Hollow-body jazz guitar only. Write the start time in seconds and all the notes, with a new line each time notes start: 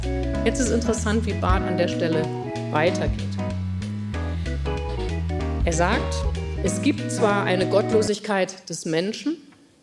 0.33 G#3 B3 E4
0.85 G#3 B3 E4
1.60 F#3 B3 D#4
2.12 F#3 B3 D#4
2.87 F#3 B3 D#4
3.38 F#3 B3 D#4
4.14 E3 B3 D4 G#4
4.65 E3 B3 D4 G#4
5.40 D#3 A#3 C#4 G4
5.91 D#3 A#3 C#4 G4
6.65 F#3 B3 D#4
7.18 F#3 B3 D#4
7.92 F#3 B3 D#4